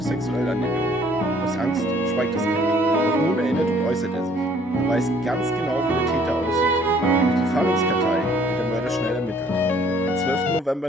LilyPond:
<<
  \new Staff \with { instrumentName = "Violin" } { \time 6/8 \key b \major \tempo 4. = 103 gis'2. | fis'4. cis''4. | b'2. | ais'2~ ais'16 r8. |
gis'4. fis'4. | ais'4. gis'4. | fis'4. ais'4. | b'4. cis''8 b'8 dis''8 |
\key fis \major dis''8 cis''4 fis''4 eis''8 | }
  \new Staff \with { instrumentName = "Grand piano" } { \time 6/8 \key b \major b,,4. <dis' fis' b'>4. | fis,4. <cis' e' cis''>4. | gis,4. <b dis' gis'>4. | fis,4. <cis' fis' cis''>4. |
b,,4. <dis' fis' b'>4. | e,4. <e' gis' b'>4. | <fis, dis' fis' b'>4. <fis, e' fis' ais'>4. | b,,4. <dis' fis' b'>4. |
\key fis \major fis,8 cis'8 ais'8 cis''8 ais'8 cis8 | }
  \new Staff \with { instrumentName = "Cello" } { \time 6/8 \key b \major cis'8 b4 fis'4 e'8 | dis'4 cis'8 ais4. | dis'8 e'4 dis'8 cis'8 b8 | ais4. r8 cis'8 b8 |
cis'8 b4 fis'4 e'8 | fis'8 e'4 b'4 gis'8 | cis'8 b4 fis'4 e'8 | dis'4. r4. |
\key fis \major ais2. | }
>>